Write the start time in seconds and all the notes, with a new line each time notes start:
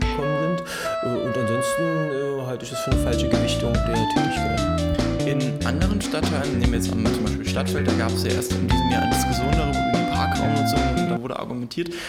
0.01 A4, kick, crash
0.22 C#5
0.85 E5
1.15 D5
1.26 C#5
2.72 E5
2.91 D2 D4 D5, kick, closed hi-hat
3.12 E4, closed hi-hat
3.33 A1 D4 D5, snare, closed hi-hat
3.54 closed hi-hat
3.64 C2
3.75 E5, kick, closed hi-hat
3.84 A1
3.94 D4 A5, closed hi-hat
4.16 D3 E4 G5, snare, closed hi-hat
4.36 D2 F5, closed hi-hat
4.57 C2 D4 E5, closed hi-hat
4.67 E2
4.78 D4 D5, closed hi-hat
4.98 A1 E4 D5, snare, closed hi-hat
5.19 D3, closed hi-hat
5.30 D3
5.40 D4, closed hi-hat
5.61 F2, closed hi-hat
5.81 F#2, kick, closed hi-hat
6.02 C#4, snare, closed hi-hat
6.22 F#2, snare, closed hi-hat
6.43 F#4, snare, closed hi-hat
6.54 F#2
6.63 C#4, kick, closed hi-hat
6.74 F#2
6.85 closed hi-hat
7.05 C#2 F#4, snare, closed hi-hat
7.25 C#2 C#4, closed hi-hat
7.46 F#2, closed hi-hat
7.57 F#2
7.67 F#4, closed hi-hat
7.78 F#2
7.88 E4, snare, closed hi-hat
8.09 F#4, closed hi-hat
8.29 F#4, snare, closed hi-hat
8.50 F#2, snare, closed hi-hat
8.70 F2 C4 A5, kick, closed hi-hat
8.91 D4 G5, closed hi-hat
9.11 C2 C4, snare, closed hi-hat
9.32 F5, closed hi-hat
9.42 D2
9.52 kick, closed hi-hat
9.62 C2
9.73 C4 F5, closed hi-hat
9.93 F3 D4, snare, closed hi-hat
10.14 F2 G5, closed hi-hat
10.34 D2 C4 F5, closed hi-hat
10.44 A2
10.56 C4, closed hi-hat
10.75 C2 F4, snare, closed hi-hat
10.96 F3, closed hi-hat
11.07 F3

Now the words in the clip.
gekommen sind. Äh, und ansonsten äh, halte ich das für eine falsche Gewichtung der Tätigkeit. In anderen Stadtteilen, nehmen wir jetzt am, zum Beispiel Stadtfeld, da gab es ja erst in diesem Jahr eine Diskussion darüber, über die Parkraumnutzung und da wurde argumentiert,